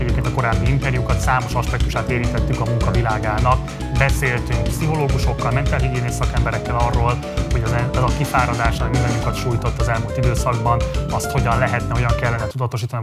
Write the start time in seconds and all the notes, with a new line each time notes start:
Already playing: F#3 B3 E4 A4 C#5
0.09 B1, kick, ride, low conga
0.25 cross-stick
0.37 F#3 B3 E4 A4 E5, ride
0.52 F#2, kick, cross-stick, ride, high conga
0.66 muted fretless electric bass stroke, kick, ride
0.80 B1 F#3 B3 E4 A4 C#5, cross-stick
0.94 E5, ride, low conga
1.09 F#2, kick, cross-stick, ride
1.23 F#5, kick, ride
1.37 muted fretless electric bass stroke, cross-stick
1.51 B1, ride, high conga
1.67 kick, cross-stick, ride
1.80 B1, kick, ride
1.93 F#3 B3 E4 A4 C#5, muted fretless electric bass stroke, cross-stick
2.08 B2, ride, high conga, low conga
2.23 F#3 B3 E4 A4 D5, kick, cross-stick, ride
2.37 B1 C#5, kick, ride, low conga
2.53 cross-stick
2.65 F#3 B3 E4 A4 C#5 D5, ride
2.81 F#2, kick, cross-stick, ride, high conga
2.94 F#5, muted fretless electric bass stroke, kick, ride
3.09 B1 F#3 B3 E4 A4 E5, cross-stick
3.23 ride, low conga
3.38 F#2, kick, cross-stick, ride
3.52 kick, ride
3.67 muted fretless electric bass stroke, cross-stick
3.80 B1 G#5, ride
3.95 kick, cross-stick, ride
4.09 B1, kick, ride
4.23 F#3 B3 E4 A4 B4, muted fretless electric bass stroke, cross-stick
4.37 B1, ride, low conga
4.51 F#3 B3 E4 A4 D5, kick, cross-stick, ride
4.66 A#1, kick, ride, low conga
4.81 cross-stick
4.94 F3 A#3 D#4 G#4 C#5, ride
5.09 F2, kick, cross-stick, ride, high conga
5.23 C#5, muted fretless electric bass stroke, kick, ride
5.38 A#1 F3 A#3 D#4 G#4 D#5, cross-stick
5.51 D#5, ride, low conga
5.66 F2, kick, cross-stick, ride
5.79 F5, kick, ride
5.95 muted fretless electric bass stroke, cross-stick
6.08 A#1, ride, high conga
6.23 kick, cross-stick, ride
6.37 A#1, kick, ride
6.51 F3 A#3 D#4 G#4 D#5, muted fretless electric bass stroke, cross-stick
6.65 C2 F#5, ride, high conga, low conga
6.80 F3 A#3 D#4 G#4 C#5, kick, cross-stick, ride
6.93 D2, kick, ride, low conga
7.09 cross-stick
7.22 F#3 B3 E4 A4 D5, ride
7.37 A1, kick, cross-stick, ride, high conga
7.51 muted fretless electric bass stroke, kick, ride, low conga
7.66 D2 F#3 B3 E4 A4 D5, cross-stick, high conga
7.79 B5, ride, high conga, low conga
7.94 A1, kick, cross-stick, ride
8.08 A5, kick, snare
8.23 G5, muted fretless electric bass stroke, snare
8.36 D2 F#5, snare, high conga
8.52 snare
8.65 D2 E5, kick, mid tom, high conga
8.79 F#3 B3 E4 A4 B4, muted fretless electric bass stroke, kick, high conga
8.94 D2 D5 F#5, snare, low conga
9.09 F#3 B3 E4 A4 D5, snare, low conga
9.21 G1 E3 A3 D4 G4 C5 E5, kick, closed hi-hat
9.37 cross-stick
9.51 G1, closed hi-hat
9.66 kick, cross-stick
9.79 E3 A3 D4 G4 D5, muted fretless electric bass stroke, kick, closed hi-hat
9.94 G1 A#4, cross-stick, closed hi-hat
10.08 C5, muted fretless electric bass stroke, closed hi-hat, low conga
10.23 C2, kick, cross-stick, high conga
10.36 E3 A3 D4 G4 A4 D5, kick, closed hi-hat
10.52 A#4, cross-stick, closed hi-hat
10.65 D2 C5, closed hi-hat
10.81 kick, cross-stick, high conga
10.93 E3 A3 D4 G4 A4 D5, muted fretless electric bass stroke, kick, closed hi-hat, high conga
11.08 F1, cross-stick, closed hi-hat, high conga
11.23 F5, muted fretless electric bass stroke, closed hi-hat, low conga
11.38 G2, kick, cross-stick
11.50 E3 A3 D4 G4 C5, kick, closed hi-hat
11.55 E5
11.67 cross-stick, closed hi-hat
11.80 G1, closed hi-hat
11.95 kick, cross-stick, closed hi-hat
12.09 E3 A3 D4 G4 C5 D5, muted fretless electric bass stroke, kick, closed hi-hat
12.24 G1 A#4, cross-stick, closed hi-hat
12.39 C5, muted fretless electric bass stroke, closed hi-hat, low conga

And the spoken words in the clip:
egyébként a korábbi interjúkat, számos aspektusát érintettük a munkavilágának. Beszéltünk pszichológusokkal, mentálhigiénész szakemberekkel arról, hogy ez a kifáradás, ami mindannyiunkat sújtott az elmúlt időszakban, azt hogyan lehetne, hogyan kellene tudatosítani